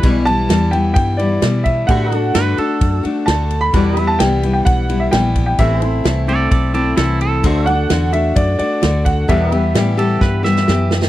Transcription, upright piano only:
X:1
M:4/4
L:1/16
Q:1/4=130
K:Em
V:1 name="Upright piano"
z2 a4 g2 g2 d4 e2 | f4 z8 a3 b- | b3 a g3 g f3 e g3 g | e12- e2 z2 |
z2 f4 e2 d2 d4 f2 | e12- e2 z2 |]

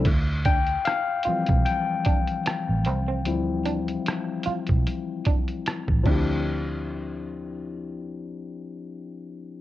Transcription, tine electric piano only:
X:1
M:4/4
L:1/8
Q:"Swing 16ths" 1/4=75
K:Dm
V:1 name="Tine electric piano"
z g f2 g4- | g6 z [F,CDEG]- | [F,CDEG]8 |]
V:2 name="Tine electric piano" clef=bass
z3 [E,F,G,C] z4 | [F,G,CE]3 z4 z | z8 |]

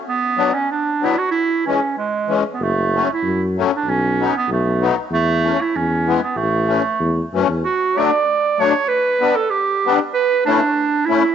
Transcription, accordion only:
X:1
M:2/4
L:1/8
Q:1/4=95
K:A
V:1 name="Accordion"
z [F,B,D] z [F,B,D] | z [E,G,C] z [E,G,C] | z [F,A,C] z [F,A,C] | z [F,B,^D] z [F,B,D] |
z [E,A,C] z [E,G,B,] | z [E,A,C] z [E,A,C] | [K:D] z [F,A,D] z [F,A,D] | z [G,B,D] z [G,B,D] |
z [A,CE] z [A,CE] |]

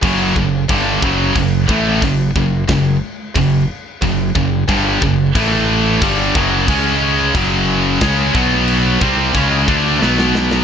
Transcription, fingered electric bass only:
X:1
M:4/4
L:1/8
Q:1/4=90
K:F#m
V:1 name="Fingered electric bass" clef=bass
F,,, F,,, =G,,, F,,, F,,, A,,, F,,, F,,, | F,,, z F,,, z F,,, F,,, =G,,, F,,, | A,,,2 =G,,, F,,, C,,2 F,,,2 | C,, B,,,2 ^B,,, C,, D,, =B,,,2 |]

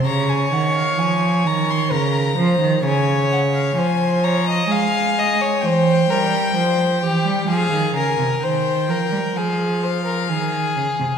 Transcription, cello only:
X:1
M:4/4
L:1/16
Q:1/4=64
K:Bbm
V:1 name="Cello" clef=bass
D,2 E,2 F,2 E,2 D,2 F, E, D,4 | F,4 A,4 =E,2 =G,2 F,2 E, G, | F, E, D, C, E,2 F, =G, F,4 E,2 D, C, |]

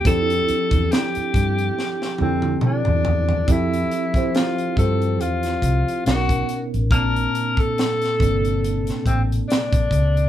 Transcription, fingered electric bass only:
X:1
M:4/4
L:1/16
Q:"Swing 16ths" 1/4=70
K:F
V:1 name="Fingered electric bass" clef=bass
F,,2 z E,, z2 G,,2 z2 F,,2 z E,, E,,2 | F,,2 z4 G,,2 E,,2 C,, z =B,,,2 z A,,, | B,,,2 z4 G,,,4 A,,,2 z B,,, _D,,2 |]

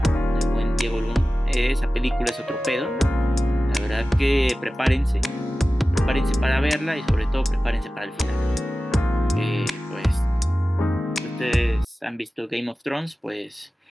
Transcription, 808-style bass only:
X:1
M:4/4
L:1/16
Q:"Swing 16ths" 1/4=81
K:Bbdor
V:1 name="808-style bass" clef=bass
E,,,6 E,,,6 z4 | B,,,6 B,,,2 z2 B,,,2 z2 B,,, F,, | F,,,2 C,,2 z2 F,,,4 z2 =B,,,2 z2 | B,,,2 B,,2 z2 B,,,2 F,,3 z3 B,,,2 |]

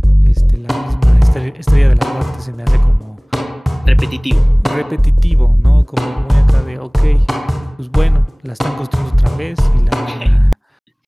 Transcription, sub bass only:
X:1
M:4/4
L:1/16
Q:"Swing 16ths" 1/4=91
K:F
V:1 name="Sub bass" clef=bass
G,,,2 F,,, z2 A,,, A,,,2 z2 G,,,2 z4 | E,,,2 z4 z G,,, z2 E,,,2 z2 E,,,2 | E,,,2 A,,, z2 G,,, G,,,2 z2 E,,,2 z4 | D,,,2 z4 z F,,, z2 D,,,2 z2 ^F,,,2 |]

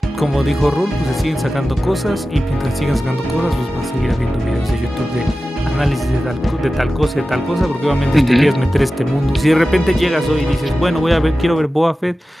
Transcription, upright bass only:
X:1
M:4/4
L:1/16
Q:1/4=103
K:C#dor
V:1 name="Upright bass" clef=bass
C,,2 C,,3 z B,,,2 z B,,, z C,, B,,,2 ^E,,,2 | F,,,2 F,,,3 z E,,,2 z E,,, z F,,, E,,,2 ^B,,,2 | C,,2 C,,3 z B,,,2 z B,,, z C,, B,,,2 ^E,,,2 | F,,,2 F,,,3 z F,,,2 z F,, z F,, C,, z B,,, ^B,,, |
C,,2 C,,3 z B,,,2 z B,,, z C,, B,,,2 ^E,,,2 |]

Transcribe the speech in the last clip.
como dijo Rule, pues se siguen sacando cosas y mientras sigan sacando cosas, pues va a seguir habiendo videos de YouTube de análisis de tal, de tal cosa y de tal cosa, porque obviamente te quieres meter este mundo. Si de repente llegas hoy y dices, bueno, voy a ver, quiero ver Boba Fett,